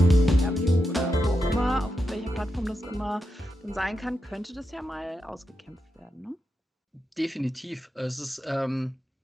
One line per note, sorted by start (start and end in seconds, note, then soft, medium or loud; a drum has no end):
0.00 1.48 F3 medium
0.00 1.48 C4 medium
0.00 1.48 D4 medium
0.00 0.93 E4 medium
0.00 0.93 A4 medium
0.10 kick medium
0.10 open hi-hat medium
0.10 shaker soft
0.28 0.36 D2 medium
0.28 kick loud
0.28 snare medium
0.28 closed hi-hat soft
0.28 shaker soft
0.39 closed hi-hat medium
0.39 tambourine medium
0.39 shaker medium
0.56 0.61 F2 soft
0.56 closed hi-hat medium
0.56 shaker medium
0.67 0.80 F2 loud
0.67 closed hi-hat medium
0.67 tambourine medium
0.67 shaker medium
0.84 closed hi-hat medium
0.84 shaker medium
0.95 1.03 D2 soft
0.95 1.13 C5 medium
0.95 1.13 E5 medium
0.95 snare loud
0.95 clap medium
0.95 closed hi-hat medium
0.95 tambourine medium
0.95 shaker medium
1.13 1.21 D2 loud
1.13 1.27 F4 medium
1.13 1.24 A4 medium
1.13 1.27 C5 medium
1.13 1.24 C5 medium
1.13 1.27 D5 medium
1.13 1.27 E5 medium
1.13 closed hi-hat medium
1.13 shaker soft
1.24 1.41 G4 medium
1.24 1.41 B4 medium
1.24 kick loud
1.24 open hi-hat medium
1.24 tambourine medium
1.24 shaker medium
1.41 1.49 F1 medium
1.41 1.55 F4 medium
1.41 1.52 F4 medium
1.41 1.53 A4 medium
1.41 1.55 C5 medium
1.41 1.55 D5 medium
1.41 1.55 E5 medium
1.41 closed hi-hat medium
1.41 shaker medium
1.52 1.85 G1 loud
1.52 3.74 G3 medium
1.52 3.75 B3 medium
1.52 3.75 D4 medium
1.52 3.75 F4 medium
1.52 1.79 G4 loud
1.52 1.79 A4 medium
1.52 3.76 A4 medium
1.52 1.79 B4 medium
1.52 1.79 F5 loud
1.52 kick loud
1.52 closed hi-hat medium
1.52 tambourine medium
1.52 shaker medium
1.69 closed hi-hat medium
1.69 shaker medium
1.81 closed hi-hat medium
1.81 tambourine medium
1.81 shaker medium
1.98 2.06 A1 medium
1.98 kick medium
1.98 snare medium
1.98 closed hi-hat medium
1.98 shaker soft
2.09 snare loud
2.09 clap medium
2.09 closed hi-hat medium
2.09 tambourine loud
2.09 shaker medium
2.26 2.34 B1 loud
2.26 2.40 G4 medium
2.26 2.40 A4 medium
2.26 2.40 B4 medium
2.26 2.40 F5 medium
2.26 closed hi-hat soft
2.26 shaker soft
2.37 kick loud
2.37 open hi-hat medium
2.37 shaker medium
2.55 2.62 G1 loud
2.55 kick loud
2.55 snare medium
2.55 closed hi-hat soft
2.55 shaker soft
2.65 closed hi-hat medium
2.65 tambourine medium
2.65 shaker medium
2.83 2.87 A1 medium
2.83 2.97 G4 medium
2.83 2.97 A4 medium
2.83 2.97 B4 medium
2.83 2.97 F5 medium
2.83 closed hi-hat medium
2.83 shaker medium
2.94 3.06 A1 loud
2.94 closed hi-hat medium
2.94 tambourine medium
2.94 shaker soft
3.11 closed hi-hat medium
3.11 shaker medium
3.22 snare loud
3.22 clap loud
3.22 closed hi-hat medium
3.22 tambourine medium
3.22 shaker medium
3.39 3.47 G2 loud
3.39 3.53 G4 medium
3.39 3.53 A4 medium
3.39 3.54 B4 medium
3.39 3.54 F5 medium
3.39 kick loud
3.39 closed hi-hat medium
3.39 shaker soft
3.50 open hi-hat medium
3.50 tambourine medium
3.50 shaker medium
3.68 3.80 F1 medium
3.68 3.77 G4 medium
3.68 3.77 A4 medium
3.68 3.78 B4 medium
3.68 3.78 F5 medium
3.68 closed hi-hat medium
3.68 shaker medium
3.78 4.11 G1 loud
3.78 5.45 G3 medium
3.78 5.45 B3 medium
3.78 5.45 D4 medium
3.78 5.46 F4 medium
3.78 3.98 G4 medium
3.78 3.98 A4 medium
3.78 5.46 A4 medium
3.78 3.98 B4 medium
3.78 3.98 F5 loud
3.78 kick loud
3.78 closed hi-hat medium
3.78 tambourine medium
3.78 shaker medium
3.96 closed hi-hat medium
3.96 shaker medium
4.07 closed hi-hat medium
4.07 tambourine medium
4.07 shaker medium
4.24 4.32 A1 medium
4.24 4.38 G4 medium
4.24 4.38 A4 medium
4.24 4.38 B4 medium
4.24 4.39 F5 loud
4.24 kick medium
4.24 snare medium
4.24 closed hi-hat medium
4.24 shaker medium
4.35 snare loud
4.35 clap loud
4.35 closed hi-hat medium
4.35 tambourine loud
4.35 shaker medium
4.53 4.60 A1 loud
4.53 closed hi-hat soft
4.53 shaker soft
4.63 kick loud
4.63 open hi-hat medium
4.63 shaker medium
4.81 4.89 G1 loud
4.81 kick medium
4.81 snare medium
4.81 closed hi-hat soft
4.81 shaker soft
4.92 5.04 A1 loud
4.92 closed hi-hat medium
4.92 tambourine medium
4.92 shaker medium
5.09 closed hi-hat medium
5.09 shaker soft
5.20 5.33 G1 medium
5.20 closed hi-hat medium
5.20 tambourine medium
5.20 shaker soft
5.37 5.45 G1 medium
5.37 closed hi-hat medium
5.37 shaker medium
5.48 5.61 G2 loud
5.48 6.05 G3 medium
5.48 6.05 B3 medium
5.48 6.05 D4 medium
5.48 6.05 F4 medium
5.48 6.06 A4 medium
5.48 5.75 G5 medium
5.48 snare loud
5.48 clap loud
5.48 closed hi-hat medium
5.48 tambourine loud
5.48 shaker medium
5.66 5.74 G1 medium
5.66 5.80 G4 medium
5.66 5.80 A4 medium
5.66 5.80 B4 medium
5.66 5.80 F5 medium
5.66 closed hi-hat medium
5.66 shaker soft
5.76 6.03 F5 medium
5.76 kick loud
5.76 open hi-hat medium
5.76 tambourine medium
5.76 shaker medium
5.94 6.02 F1 medium
5.94 6.08 G4 medium
5.94 6.08 A4 medium
5.94 6.08 B4 medium
5.94 6.08 F5 medium
5.94 closed hi-hat medium
5.94 shaker medium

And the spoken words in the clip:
AW oder wo auch immer, auf welcher Plattform das immer dann sein kann, könnte das ja mal ausgekämpft werden, ne? Definitiv. Es ist, ähm,